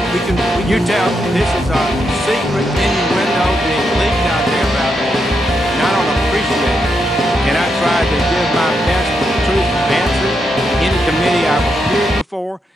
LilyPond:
<<
  \new Staff \with { instrumentName = "Distorted electric guitar" } { \clef bass \time 4/4 \key bes \lydian \tempo 4 = 177 <bes, f bes>8 <bes, f>8 <bes, f bes>8 <bes, f>8 <bes, f>8 <bes, f bes>8 <bes, f>8 <bes, f>8 | <f, c f>8 <f, c>8 <f, c f>8 <f, c>8 <g, d g>8 <g, d g>8 <g, d>8 <g, d>8 | <bes, d f bes d'>8 <bes, d f bes d'>8 <bes, d f bes d'>8 <bes, d f bes d'>8 <ees g bes ees'>8 <ees g bes ees'>8 <ees g bes ees'>8 <ees g bes ees'>8 | <bes, d f bes f'>8 <bes, d f bes f'>8 <bes, d f bes f'>8 <c g c' e'>8 <c g c' e'>8 <c g c' e'>8 <c g c' e'>8 <c g c' e'>8 |
<bes, d f bes f'>8 <bes, d f bes f'>8 <bes, d f bes f'>8 <bes, d f bes f'>8 <ees g bes ees'>8 <ees g bes ees'>8 <ees g bes ees'>8 <ees g bes ees'>8 | <bes, d f bes f'>8 <bes, d f bes f'>8 <bes, d f bes f'>8 <c g c' e'>8 <c g c' e'>8 <c g c' e'>8 <c g c' e'>8 <c g c' e'>8 | <bes, d f bes d'>8 <bes, d f bes d'>8 <bes, d f bes d'>8 <bes, d f bes d'>8 <ees g bes ees'>8 <ees g bes ees'>8 <ees g bes ees'>8 <ees g bes ees'>8 | <bes, d f bes d'>8 <bes, d f bes d'>8 <bes, d f bes d'>8 <c g c' e'>8 <c g c' e'>8 <c g c' e'>8 <c g c' e'>8 <c g c' e'>8 |
<bes, d f bes f'>8 <bes, d f bes f'>8 <bes, d f bes f'>8 <bes, d f bes f'>8 <ees g bes ees'>8 <ees g bes ees'>8 <ees g bes ees'>8 <ees g bes ees'>8 | }
  \new Staff \with { instrumentName = "Picked electric bass" } { \clef bass \time 4/4 \key bes \lydian bes,,4 bes,,8 bes,,8 bes,,8 bes,8 bes,,8 e,,8 | f,,4 f,,8 f,,8 g,,8 g,8 g,,8 g,,8 | bes,,8 bes,,8 bes,,8 bes,,8 ees,8 ees8 ees,8 c,8 | bes,,8 bes,,8 bes,,8 c,8 bes,,8 g,8 c,8 bes,,8 |
bes,,8 bes,,8 bes,,8 d,8 ees,8 ees8 ees,8 ees,8 | bes,,8 bes,,8 bes,,8 c,8 bes,,8 g,8 c,8 a,,8 | bes,,8 bes,,8 bes,,8 bes,,8 ees,8 ees8 ees,8 ees,8 | bes,,8 bes,,8 bes,,8 c,8 bes,,8 g,8 c,8 c,8 |
bes,,8 bes,,8 bes,,8 bes,,8 ees,8 ees8 ees,8 a,,8 | }
  \new DrumStaff \with { instrumentName = "Drums" } \drummode { \time 4/4 hho8 hho16 bd16 <hho sn>8 <hho bd>16 bd16 <hho bd>8 hho8 <hho sn>8 hho8 | <hho bd>8 hho16 bd16 <hho sn>8 <hho bd>16 bd16 <hho bd>8 hho8 sn8 sn8 | <cymc bd>4 <hho sn>4 <hho bd>4 <hho sn>8 bd8 | <hho bd>4 <hho sn>8 <cymc bd>8 r4 <hho sn>8 bd8 |
<hho bd>4 <hho sn>4 <hho bd>4 <hho sn>8 bd8 | <hho bd>4 <hho sn>8 bd8 hho4 <hho sn>8 bd8 | <cymc bd>4 <hho sn>4 <hho bd>4 <hho sn>8 bd8 | <hho bd>4 <hho sn>8 <cymc bd>8 r4 <hho sn>8 bd8 |
<hho bd>4 <hho sn>4 <hho bd>4 <hho sn>8 bd8 | }
>>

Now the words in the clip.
We can. We you can, tell. This is a secret innuendo being leaked out there about me and I don't appreciate it. And I've tried to give my best and truthful answers to any committee I've appeared before.